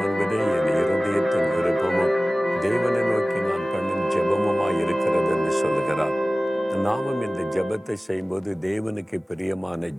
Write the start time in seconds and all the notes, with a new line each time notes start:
Already playing: G2
0.00 G3 G4 D5 D6
0.12 F4 B4 B5
0.16 F3
0.24 G3 G4 D5
0.28 D6
0.36 C3 E3 E4 E5
0.41 C6
0.48 G3 G4 C5 E6
0.62 E3 E4 E5 C6
0.74 G3 G4 C5
0.78 E6
0.87 E3 E4 E5
0.91 C6
1.01 G3 G4 C5 E6
1.12 C3 E3 E4 E5 C6
1.25 G3 G4 C5 E6
1.37 E3 E4 E5
1.41 C6
1.50 G3 G4 C5
1.55 E6
1.63 E3 E4 E5
1.67 C6
1.76 G3 G4 C5 E6
1.89 C3 F3 F4 B4
1.93 B5
2.01 G3 G4 D5
2.06 D6
2.15 F3 F4 B4 B5
2.28 G3 G4 D5 D6
2.42 F3 F4 B4 B5
2.56 G3 G4 D5 D6
2.70 C3 F3 F4 B4 B5
2.83 G3 G4 D5 D6
2.97 F3 F4 B4 B5
3.12 G3 G4 D5 D6
3.27 F3 F4 B4 B5
3.42 G3 G4 D5 D6
3.55 C3 G3 E4 C5 C6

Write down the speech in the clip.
என்பதே என் இருதயத்தின் விருப்பமும். தேவனை நோக்கி நான் பண்ணும் ஜெபமுமாய் இருக்கிறது என்று சொல்லுகிறார். நாமும் இந்த ஜெபத்தை செய்யும்போது தேவனுக்கு பிரியமான